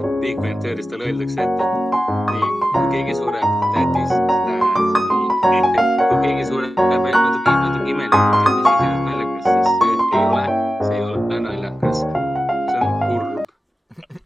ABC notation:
X:1
M:4/4
L:1/8
Q:"Swing" 1/4=178
K:Db
V:1 name="Upright piano"
[Ad]6- [Ad] z | [K:F#] [Acf] [cfa]2 [fg^b]2 d' c' b | [cea]3 g a b a g | [Acf] [cfa]2 ^b =d' ^d' =c' =b |
[cfa] g e [Acf]4 z | [K:Db] [dgb]2 [bd'g']2 [ad'f']4 | [ac'e'] c' e' [fad']4- [fad'] | [Bdg] b d' c' [=e=gb] a [deg]2 |
[Ace]6 c d | f g f g a f2 e |]
V:2 name="Upright piano" clef=bass
[D,,D,]2 [A,,,A,,]2 [F,A,D]2 [D,,D,]2 | [K:F#] [F,,A,]2 [F,A,C]2 [G,,^B,]2 [F,G,G]2 | [C,,E,]2 [E,B,G]2 G,,2 [E,,,E,,]2 | [F,,A,]2 [F,A,F]2 [F,,=A,]2 [A,=CF]2 |
[F,,A,]2 [A,CF]2 C,,2 [A,CF]2 | [K:Db] [G,,B,]2 [B,DG]2 [D,,F,]2 [A,DF]2 | [A,,C]2 [A,CG]2 [D,,F,]2 [A,DF]2 | [G,,B,]2 [B,DF]2 [=G,,B,]2 [B,D=E]2 |
[A,,C]2 [B,,,B,,]2 [C,,C,]2 [E,,E,]2 | [D,,D,]2 [A,DF]2 [A,,,A,,]2 [A,DF]2 |]